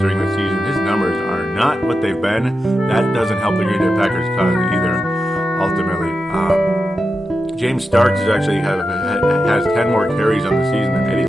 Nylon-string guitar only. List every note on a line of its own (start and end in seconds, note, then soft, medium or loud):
0.00 2.33 G2 soft
0.20 0.64 E4 soft
0.48 0.92 G3 soft
0.76 1.19 E4 soft
1.03 1.46 B3 soft
1.30 1.57 A3 soft
1.56 1.99 B3 soft
1.83 2.26 E4 soft
2.10 2.37 B3 soft
2.38 3.18 C3 soft
2.64 2.91 G3 soft
2.92 3.18 G3 soft
2.92 3.18 E4 soft
3.21 4.07 A2 soft
3.49 3.78 F#3 soft
3.79 4.06 F#3 soft
3.79 4.07 E4 soft
4.10 5.01 B2 soft
4.40 4.70 F#3 soft
4.71 5.00 F#3 soft
4.71 5.01 D#4 soft
5.03 7.88 E3 soft
5.36 5.89 E4 soft
5.68 6.21 G3 soft
6.01 6.49 E4 soft
6.33 6.84 G3 soft
6.50 6.95 D5 medium
6.67 6.98 F#3 soft
6.98 7.49 G3 soft
6.98 7.88 E5 soft
7.30 7.80 E4 soft
7.62 7.92 G3 soft
7.93 10.48 G2 soft
7.93 9.18 D5 medium
8.15 8.49 B3 soft
8.37 8.71 D3 soft
8.59 9.27 F4 soft
9.02 9.36 B3 soft
9.23 9.57 D3 soft
9.23 9.64 B4 medium
9.44 10.13 F4 soft
9.66 10.48 A4 medium
9.87 10.22 B3 soft
10.09 10.43 D3 soft
10.30 10.51 F4 soft
10.51 11.27 C3 soft
10.51 11.27 G4 medium
10.73 11.07 C4 soft
10.93 11.27 G3 soft
11.14 11.27 E4 soft